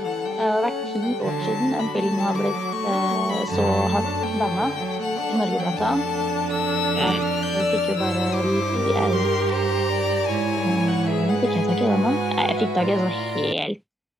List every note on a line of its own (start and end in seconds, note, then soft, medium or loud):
0.00 1.18 A4 medium
0.00 0.26 F#5 loud
0.04 0.26 E3 medium
0.24 0.45 G3 medium
0.24 0.45 G5 medium
0.43 0.64 A3 medium
0.43 1.04 F#5 loud
0.63 0.84 C#4 medium
0.83 1.05 A3 medium
1.02 1.21 G3 medium
1.02 1.21 G5 loud
1.21 1.42 D3 medium
1.21 1.85 D3 medium
1.21 3.44 F#4 medium
1.21 1.81 A5 loud
1.40 1.61 F#3 medium
1.60 1.80 A3 medium
1.78 1.99 D4 medium
1.78 1.96 B5 loud
1.97 2.18 A3 medium
1.97 2.37 A5 loud
2.17 2.36 F#3 medium
2.35 2.56 D3 medium
2.35 2.73 D6 loud
2.54 2.74 F#3 medium
2.72 2.93 A3 medium
2.72 3.31 C#6 loud
2.92 3.13 D4 medium
3.11 3.32 A3 medium
3.29 3.48 F#3 medium
3.29 3.49 B5 loud
3.47 4.12 F#2 loud
3.47 3.69 D3 medium
3.47 5.71 A4 medium
3.47 4.25 A5 loud
3.68 3.88 F#3 medium
3.86 4.07 A3 medium
4.05 4.26 D4 medium
4.23 4.45 A3 medium
4.23 5.00 G5 loud
4.43 4.62 F#3 medium
4.61 4.82 D3 medium
4.80 5.01 F#3 medium
4.99 5.19 A3 medium
4.99 5.61 F#5 loud
5.18 5.38 D4 medium
5.37 5.57 A3 medium
5.55 5.73 F#3 loud
5.60 5.78 G5 loud
5.74 7.95 F2 loud
5.74 7.94 D4 loud
5.74 6.46 A4 loud
5.74 6.51 A5 loud
6.50 7.26 A4 loud
6.50 7.09 E6 loud
7.07 7.24 D6 loud
7.23 7.99 D5 loud
7.23 7.44 F6 loud
7.43 7.61 G6 loud
7.59 7.80 E6 loud
7.78 7.96 F6 loud
7.96 10.25 G2 loud
7.96 8.76 E4 medium
7.96 8.76 C5 loud
7.96 8.35 E6 loud
8.33 9.13 D6 loud
8.74 10.28 G4 loud
8.74 9.11 A#4 loud
9.11 9.53 A#4 loud
9.11 9.51 C6 loud
9.49 9.91 C5 loud
9.49 10.28 A#5 loud
9.89 10.30 D5 loud
10.26 12.76 G#2 loud
10.26 11.09 E4 medium
10.26 11.09 C#5 medium
10.26 10.90 G#5 loud
10.88 11.08 F#5 loud
11.06 11.88 G#4 medium
11.06 11.89 B4 medium
11.06 11.30 E5 loud
11.29 11.49 F#5 loud
11.47 11.67 G#5 loud
11.68 11.88 F#5 loud
11.87 12.80 F#4 medium
11.87 12.80 B4 medium
11.87 12.58 G#5 loud
12.57 12.79 E5 medium
12.77 13.53 A2 medium
12.77 13.53 F4 medium
12.77 13.53 D5 medium
12.77 13.53 A#5 loud